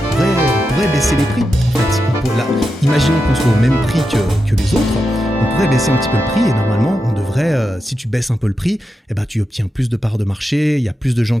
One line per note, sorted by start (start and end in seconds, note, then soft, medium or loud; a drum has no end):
0.00 0.10 A1 loud
0.00 0.10 F3 medium
0.00 0.11 F3 loud
0.00 0.10 A3 medium
0.00 0.11 C4 loud
0.00 0.12 C4 medium
0.00 0.10 D4 medium
0.00 0.12 D4 loud
0.00 0.12 F4 medium
0.00 0.11 A4 loud
0.00 0.11 A4 medium
0.00 0.12 D5 loud
0.11 0.46 C2 medium
0.11 0.33 G3 medium
0.11 0.32 C4 medium
0.11 0.31 E4 medium
0.11 0.35 A4 medium
0.11 0.35 E5 loud
0.11 kick soft
0.11 ride medium
0.15 0.35 C4 medium
0.15 0.35 G4 medium
0.33 0.66 C4 medium
0.33 0.66 E4 loud
0.33 0.68 E4 loud
0.33 0.66 G4 medium
0.33 0.67 A4 loud
0.33 0.68 C5 medium
0.33 0.68 G5 loud
0.46 0.81 D2 medium
0.46 0.63 G3 medium
0.46 0.63 C4 medium
0.46 0.63 E4 medium
0.46 0.63 A4 loud
0.46 kick soft
0.46 hi-hat pedal medium
0.46 ride medium
0.68 1.39 B2 medium
0.68 1.39 D3 medium
0.68 1.39 G#3 medium
0.68 1.40 F4 medium
0.68 1.40 B4 loud
0.68 1.40 D5 loud
0.68 1.40 G#5 loud
0.68 ride medium
0.82 1.16 E2 medium
0.82 kick soft
0.82 ride medium
1.03 1.12 F3 loud
1.03 1.12 D4 medium
1.03 1.12 E4 medium
1.03 1.12 G#4 loud
1.03 kick medium
1.17 1.51 G#2 medium
1.17 snare medium
1.17 hi-hat pedal medium
1.30 floor tom medium
1.41 floor tom medium
1.52 1.87 B2 medium
1.52 kick medium
1.52 crash medium
1.75 2.08 F3 medium
1.75 2.08 A3 medium
1.75 2.09 D4 loud
1.75 2.08 E4 medium
1.75 2.09 A4 loud
1.75 2.09 B4 medium
1.75 2.09 E5 loud
1.75 snare loud
1.75 ride medium
1.87 2.23 G2 medium
1.87 hi-hat pedal medium
2.10 2.17 F3 medium
2.10 2.17 A3 medium
2.10 2.18 B3 medium
2.10 2.17 D4 medium
2.10 2.18 F4 medium
2.10 2.18 A4 medium
2.10 2.18 D5 loud
2.23 2.60 A2 medium
2.23 2.59 E3 medium
2.23 2.59 G3 medium
2.23 2.60 A3 medium
2.23 2.58 C4 medium
2.23 2.60 E4 medium
2.23 2.60 G4 medium
2.23 2.60 C5 loud
2.23 kick soft
2.23 ride medium
2.48 2.61 G3 medium
2.48 2.61 A3 medium
2.48 2.61 B3 medium
2.48 2.61 C4 medium
2.48 2.61 E4 medium
2.61 2.99 F2 medium
2.61 kick soft
2.61 snare medium
2.61 hi-hat pedal medium
2.61 ride medium
2.85 3.62 D3 medium
2.85 3.63 G#3 medium
2.85 3.62 B3 medium
2.85 3.63 D4 medium
2.85 3.63 E4 medium
2.85 3.63 B4 loud
2.85 ride medium
2.99 3.39 E2 medium
2.99 3.62 E3 medium
2.99 3.62 G#3 medium
2.99 3.62 B3 medium
2.99 3.62 D4 medium
2.99 3.62 E4 medium
2.99 kick soft
2.99 snare soft
2.99 ride medium
3.25 kick medium
3.40 3.81 B1 medium
3.40 kick soft
3.40 snare medium
3.40 hi-hat pedal medium
3.40 ride medium
3.66 3.80 G#3 medium
3.66 3.83 B3 medium
3.66 3.83 D4 medium
3.66 3.82 E4 medium
3.66 3.83 G#4 medium
3.66 3.83 B4 medium
3.66 3.83 E5 loud
3.81 3.96 A#1 medium
3.81 4.27 F3 medium
3.81 4.27 G#3 medium
3.81 4.28 A#3 medium
3.81 4.27 D4 medium
3.81 4.29 F4 medium
3.81 4.28 G#4 medium
3.81 4.28 D5 medium
3.96 4.11 G#1 medium
3.96 snare medium
4.11 4.26 F1 medium
4.11 snare loud
4.26 4.74 G#1 medium
4.26 snare medium
4.26 hi-hat pedal medium
4.57 kick medium
4.57 crash medium
4.72 7.76 A1 medium
4.72 7.77 A2 medium
4.72 7.80 A3 medium
4.72 7.77 C4 loud
4.76 7.78 A2 loud
4.76 7.78 E3 loud
4.76 7.78 G3 loud
4.76 7.83 C4 medium
4.76 7.79 G4 medium
4.76 7.79 C5 medium
4.76 7.79 E5 medium
4.76 7.79 A5 loud
4.76 snare loud
4.76 crash medium
4.81 7.86 G4 medium
4.81 7.89 C5 medium
5.26 8.28 D5 soft
5.34 8.35 G5 soft
5.43 8.44 B5 soft
5.52 8.53 D6 soft
5.61 8.63 G6 soft
5.72 8.73 B6 soft
5.83 8.85 D7 soft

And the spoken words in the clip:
pourrait on pourrait baisser les prix. En fait, on peut, là, imaginons qu'on soit au même prix que que les autres, on pourrait baisser un petit peu le prix et normalement, on devrait, euh, si tu baisses un peu le prix, eh ben tu obtiens plus de parts de marché, il y a plus de gens